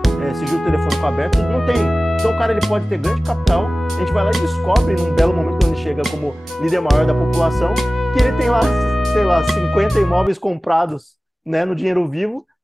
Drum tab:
HH |x-x-x-x-x-x-x-xx|x-x-x-xxx-x-x-xx|x-x-x-xxx-x-x-x-|
SD |----r-------r---|----r-------r---|----r-------r---|
BD |o-----o---------|o-----o-o-o-----|o-----o---------|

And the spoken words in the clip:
é, sigilo telefônico aberto, tudo não tem. Então o cara ele pode ter grande capital. A gente vai lá e descobre, num belo momento, quando ele chega como líder maior da população, que ele tem lá, sei lá, 50 imóveis comprados né, no dinheiro vivo